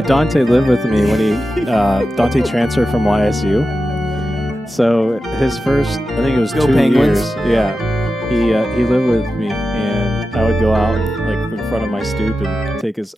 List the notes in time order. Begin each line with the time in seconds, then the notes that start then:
0.05 A#1 A#2 D4 A#4 F5
0.47 C2 C3 G4 D#5
0.67 D5
0.89 D2 D3 C5
1.30 A#1 A#2 F5
1.73 C2 C3 C4 D#5
2.18 D2 D3 G5
2.38 F5
2.61 D2 D3 D4 F#4 F#5
3.05 C4
3.26 A#3
3.48 A3
3.70 G3
3.92 F#3
4.14 G3
4.37 A3
4.81 A#3
5.03 C4
5.24 A#1 A#2 G4 A#4 G5
5.66 A1 A2 F4 C5
5.87 D#4
6.08 A#1 A#2 D4 A#4 F5
6.51 A#1 A#2 G4 A4
6.72 A#4
6.94 A1 A2 F#4 C5 D#5
7.37 G1 G2 A4
7.59 G4
7.79 A1 A2 F#4 D5
8.22 A#1 A#2 D4
8.43 C4
8.64 C2 C3 D#4
9.08 A1 A2 D4
9.29 C4
9.50 G1 G2 A#3 D5 G5
9.92 A#1 A#2
10.33 F1 F2 D4 A4 D5
10.75 E4 C5
10.96 A#4
11.17 A1 A2 D4 A4
11.58 C2 C3 A#3 D5
11.80 C4
12.01 C#2 C#3 C#4 A#4 C#5
12.44 G4 E5
12.65 D5